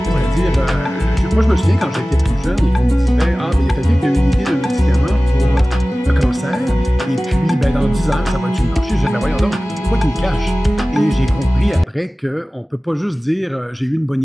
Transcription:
Already playing: string quartet F#3 E4 A4
0.05 sub bass F#1, nylon-string guitar E3, closed hi-hat, cabasa
0.24 nylon-string guitar C#3, cabasa
0.37 nylon-string guitar E3, closed hi-hat, cabasa
0.54 kick, closed hi-hat, cabasa
0.68 nylon-string guitar C#3, clap, closed hi-hat, cabasa
0.85 nylon-string guitar C#4, low woodblock
1.00 sub bass A1, nylon-string guitar E3, cabasa
1.17 nylon-string guitar F#3, kick, closed hi-hat, cabasa
1.31 sub bass C#2, nylon-string guitar A3, closed hi-hat, cabasa
1.50 nylon-string guitar F#3
1.62 sub bass F#2, nylon-string guitar E3, closed hi-hat, cabasa
1.81 nylon-string guitar C#3, closed hi-hat, cabasa, low woodblock
1.94 nylon-string guitar E3, clap, closed hi-hat, cabasa
2.11 sub bass C#2, closed hi-hat, cabasa
2.19 closed hi-hat
2.26 sub bass F#1, nylon-string guitar C#3, kick, cabasa
2.43 sub bass E1, nylon-string guitar C#4, closed hi-hat, cabasa
2.57 sub bass B1, string quartet F#3 C#4 B4, nylon-string guitar F#3, kick, closed hi-hat, cabasa
2.75 nylon-string guitar B3, cabasa, low woodblock
2.89 nylon-string guitar C#4, cabasa
3.07 nylon-string guitar B3, closed hi-hat, cabasa
3.20 nylon-string guitar F#3, clap, closed hi-hat, cabasa
3.39 nylon-string guitar C#3
3.52 sub bass C#2, nylon-string guitar F#3, kick, cabasa
3.69 kick, cabasa, low woodblock
3.83 sub bass E2, nylon-string guitar C#3, closed hi-hat, cabasa
4.01 nylon-string guitar F#4, cabasa
4.15 sub bass B1, nylon-string guitar F#3, closed hi-hat, cabasa
4.32 nylon-string guitar B3, kick, closed hi-hat, cabasa
4.46 nylon-string guitar C#4, clap, closed hi-hat, cabasa
4.64 nylon-string guitar B3, closed hi-hat, cabasa, low woodblock
4.70 closed hi-hat
4.78 sub bass C#2, nylon-string guitar F#3, cabasa
4.94 nylon-string guitar C#3, closed hi-hat, cabasa
5.08 sub bass B1, nylon-string guitar F#3, closed hi-hat, cabasa
5.27 cabasa
5.40 nylon-string guitar C#3, closed hi-hat, cabasa
5.57 nylon-string guitar F#4, kick, closed hi-hat, low woodblock
5.64 closed hi-hat
5.71 nylon-string guitar F#3, clap, closed hi-hat, cabasa
5.80 closed hi-hat
5.92 nylon-string guitar B3
6.04 sub bass C#2, nylon-string guitar C#4, cabasa
6.21 nylon-string guitar B3, kick, closed hi-hat, cabasa
6.35 nylon-string guitar F#3, closed hi-hat, cabasa
6.53 nylon-string guitar C#3, cabasa, low woodblock
6.58 cabasa
6.61 cabasa
6.65 nylon-string guitar F#3, closed hi-hat, cabasa
6.68 sub bass A1, cabasa
6.85 sub bass B1, closed hi-hat, cabasa
7.00 nylon-string guitar C#3, clap, closed hi-hat, cabasa
7.18 nylon-string guitar F#4, closed hi-hat, cabasa
7.24 closed hi-hat
7.31 nylon-string guitar F#3, kick, cabasa
7.49 nylon-string guitar B3, closed hi-hat, cabasa, low woodblock
7.62 sub bass E1, nylon-string guitar B3, string quartet E4 G#4, kick, closed hi-hat, cabasa
7.80 nylon-string guitar G#3, cabasa
7.94 nylon-string guitar F#3, cabasa
8.12 nylon-string guitar E3, closed hi-hat, cabasa, low woodblock
8.26 nylon-string guitar F#3, clap, closed hi-hat, cabasa
8.58 sub bass G#1, nylon-string guitar E3, kick, cabasa
8.76 nylon-string guitar E4, kick, closed hi-hat, cabasa
8.89 sub bass G#1, nylon-string guitar F#3, closed hi-hat, cabasa
9.07 nylon-string guitar G#3, cabasa, low woodblock
9.21 sub bass E1, nylon-string guitar B3, closed hi-hat, cabasa
9.38 nylon-string guitar G#3, kick, closed hi-hat, cabasa
9.52 nylon-string guitar F#3, clap, closed hi-hat, cabasa
9.69 nylon-string guitar E3, closed hi-hat, cabasa
9.77 closed hi-hat
9.83 sub bass G#1, nylon-string guitar F#3, cabasa
10.01 closed hi-hat, cabasa, low woodblock
10.15 sub bass E1, nylon-string guitar E3, closed hi-hat, cabasa
10.33 nylon-string guitar E4, cabasa
10.46 nylon-string guitar F#3, closed hi-hat, cabasa
10.65 nylon-string guitar G#3, kick, closed hi-hat, cabasa
10.78 nylon-string guitar B3, clap, closed hi-hat, cabasa
10.96 nylon-string guitar G#3, low woodblock
11.10 sub bass G#1, nylon-string guitar F#3, cabasa
11.27 nylon-string guitar E3, kick, closed hi-hat, cabasa
11.41 sub bass B1, nylon-string guitar F#3, closed hi-hat, cabasa
11.60 cabasa
11.73 sub bass E2, nylon-string guitar E3, closed hi-hat, cabasa

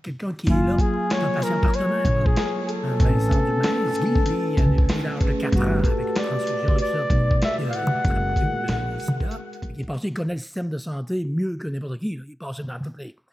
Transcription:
0.45 upright bass F#1, vibraphone F#3 A#3 F4, kick, closed hi-hat
0.49 flugelhorn F4, vibraphone G#5
0.79 flugelhorn G#4, kick, closed hi-hat
1.10 flugelhorn C#5, snare, closed hi-hat
1.42 flugelhorn A#4, closed hi-hat
1.63 kick
1.74 flugelhorn C#5, closed hi-hat
2.05 upright bass A#1, kick, closed hi-hat
2.26 flugelhorn G#4, kick
2.36 snare, closed hi-hat
2.65 flugelhorn G#4 A4, closed hi-hat
2.97 upright bass A1, vibraphone A3 C4 G#5, kick, closed hi-hat
3.02 vibraphone C#4 B4
3.31 kick, closed hi-hat
3.63 snare, closed hi-hat
3.95 closed hi-hat
4.16 kick
4.26 closed hi-hat
4.57 upright bass C#2, kick, closed hi-hat
4.78 kick
4.89 snare, closed hi-hat
5.20 vibraphone A3 C#4 G#4 B4, kick, closed hi-hat
5.51 upright bass G1, vibraphone A3 F#4 G4 B4, flugelhorn F#4, kick, closed hi-hat
5.81 flugelhorn B4, kick, closed hi-hat
5.86 flugelhorn A4
6.16 flugelhorn D5, snare, closed hi-hat
6.47 closed hi-hat
6.68 kick
6.78 flugelhorn D5, closed hi-hat
7.10 upright bass B1, kick, closed hi-hat
7.31 kick
7.42 flugelhorn E5, snare, closed hi-hat
7.70 flugelhorn F5, closed hi-hat
7.75 flugelhorn F#5
8.02 upright bass F#1, vibraphone G#3 F#4 G#4, kick, closed hi-hat
8.07 vibraphone A#4
8.36 kick, closed hi-hat
8.68 upright bass A#1, snare, closed hi-hat
9.00 closed hi-hat
9.20 kick
9.31 closed hi-hat
9.53 closed hi-hat
9.62 upright bass F#1, kick, closed hi-hat
9.83 kick, closed hi-hat
9.94 snare, closed hi-hat
10.26 kick, closed hi-hat

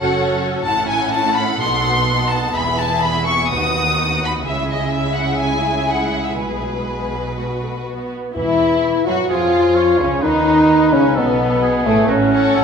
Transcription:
Already playing: double bass section F#1, cello section F#2, viola section C#4 F#4, violin section A4 C#5 F#5
0.66 double bass section A1, cello section A2, viola section C#4 E4, violin section A4 F#5 A5
0.91 violin section G#5
1.15 violin section A5
1.37 violin section B5
1.61 double bass section B1, cello section B2, viola section B3 D#4, violin section C6
2.31 violin section A5
2.55 double bass section E1, cello section E2, viola section E4, violin section G#4 E5 B5
2.80 violin section A5
3.03 violin section B5
3.27 violin section C#6
3.51 cello section D#2, double bass section D#2, viola section D#4, violin section F#4 F#5 D#6
4.24 violin section B5
4.46 double bass section C#2, cello section C#3, viola section G#3 E4, violin section G#4 E5
4.71 violin section D#5
4.93 violin section E5
5.16 violin section F#5
5.41 violin section G#5
5.90 violin section F#5
6.26 violin section E5
6.39 double bass section B1, cello section B2, violin section B4
6.89 viola section G#3
7.14 viola section F#3
7.38 viola section G#3, violin section F#4
7.62 viola section A3
7.87 viola section B3
8.35 timpani E2, double bass section E2, bassoon E3, cello section E3, french horn section E4, violin section E4, clarinet E4, viola section E4
9.06 double bass section F#2, cello section F#3, bassoon F#3, french horn section F#4, violin section F#4, viola section F#4, clarinet F#4
9.29 double bass section F2, cello section F3, bassoon F3, french horn section F4, violin section F4, clarinet F4, viola section F4, oboe G#4
9.75 oboe C#5
9.99 double bass section C#2, cello section C#3, bassoon C#3, french horn section C#4, clarinet C#4, violin section C#4, viola section C#4
10.23 double bass section D#2, cello section D#3, bassoon D#3, french horn section D#4, viola section D#4, violin section D#4, clarinet D#4, oboe B4
10.93 double bass section C#2, cello section C#3, bassoon C#3, viola section C#4, french horn section C#4, clarinet C#4, violin section C#4
11.15 double bass section B1, cello section B2, bassoon B2, french horn section B3, viola section B3, clarinet B3, violin section B3, oboe A4
11.62 oboe G#4
11.86 double bass section A1, cello section A2, bassoon A2, french horn section A3, violin section A3, clarinet A3, viola section A3
12.08 double bass section A1, cello section A2, bassoon F#3, french horn section C#4, viola section C#4, oboe F#4, clarinet C#5
12.32 bassoon F#3, violin section A4 C#5 F#5, clarinet C#5
12.54 double bass section A1, cello section A2, bassoon F#3, oboe A4, clarinet C#5

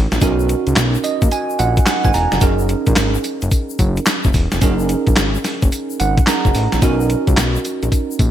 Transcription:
Already playing: tine electric piano C#4 D#4 F#4 A#4
0.12 analog synth bass A#1, snare, closed hi-hat, shaker
0.21 analog synth bass B1, tine electric piano C#4 D#4 F#4 A#4, kick, closed hi-hat, tambourine, shaker
0.40 shaker
0.49 closed hi-hat, shaker
0.67 analog synth bass C#2, closed hi-hat, shaker
0.76 analog synth bass B1, snare, clap, closed hi-hat, tambourine, shaker
0.95 shaker
1.04 tine electric piano D#5, closed hi-hat, tambourine, shaker
1.22 analog synth bass A#1, kick, closed hi-hat, shaker
1.31 tine electric piano G#5, closed hi-hat, tambourine, shaker
1.50 shaker
1.59 analog synth bass A#1, tine electric piano F#5, closed hi-hat, tambourine, shaker
1.77 kick, closed hi-hat, shaker
1.86 tine electric piano F#5, snare, clap, closed hi-hat, tambourine, shaker
2.04 analog synth bass G#1, tine electric piano G#5, kick, shaker
2.13 analog synth bass E1, tine electric piano A#5, open hi-hat, tambourine, shaker
2.32 analog synth bass F1, snare, closed hi-hat, shaker
2.40 analog synth bass F#1, tine electric piano C#4 D#4 G#4 A#4, kick, closed hi-hat, tambourine, shaker
2.59 shaker
2.69 closed hi-hat, shaker
2.86 analog synth bass A#1, kick, closed hi-hat, shaker
2.96 analog synth bass G#1, snare, clap, closed hi-hat, tambourine, shaker
3.14 shaker
3.24 closed hi-hat, tambourine, shaker
3.42 analog synth bass F#1, closed hi-hat, shaker
3.51 kick, closed hi-hat, tambourine, shaker
3.69 shaker
3.79 analog synth bass F#1, kick, closed hi-hat, tambourine, shaker
3.96 closed hi-hat, shaker
4.06 snare, clap, closed hi-hat, tambourine, shaker
4.24 analog synth bass F#1, kick, shaker
4.33 analog synth bass E1, kick, open hi-hat, tambourine, shaker
4.52 analog synth bass F1, snare, closed hi-hat, shaker
4.61 analog synth bass F#1, tine electric piano C#4 D#4 G#4 A#4, kick, closed hi-hat, tambourine, shaker
4.79 shaker
4.89 closed hi-hat, shaker
5.07 analog synth bass A#1, kick, closed hi-hat, shaker
5.16 analog synth bass G#1, snare, clap, closed hi-hat, tambourine, shaker
5.35 shaker
5.44 snare, open hi-hat, tambourine, shaker
5.62 analog synth bass F#1, kick, closed hi-hat, shaker
5.72 closed hi-hat, tambourine, shaker
5.90 shaker
5.99 analog synth bass G#1, tine electric piano F#5, closed hi-hat, tambourine, shaker
6.17 kick, closed hi-hat, shaker
6.27 tine electric piano C#4 D#4 G#4 A#4 A#5, snare, clap, closed hi-hat, tambourine, shaker
6.45 analog synth bass F#1, kick, shaker
6.54 analog synth bass A1, open hi-hat, tambourine, shaker
6.72 analog synth bass A#1, snare, closed hi-hat, shaker
6.82 analog synth bass B1, tine electric piano C#4 D#4 F#4 A#4, kick, closed hi-hat, tambourine, shaker
7.00 shaker
7.10 closed hi-hat, shaker
7.27 analog synth bass C#2, kick, closed hi-hat, shaker
7.37 analog synth bass B1, snare, clap, closed hi-hat, tambourine, shaker
7.55 shaker
7.65 closed hi-hat, tambourine, shaker
7.83 analog synth bass A#1, closed hi-hat, shaker
7.92 kick, closed hi-hat, tambourine, shaker
8.11 shaker
8.19 analog synth bass A#1, kick, closed hi-hat, tambourine, shaker

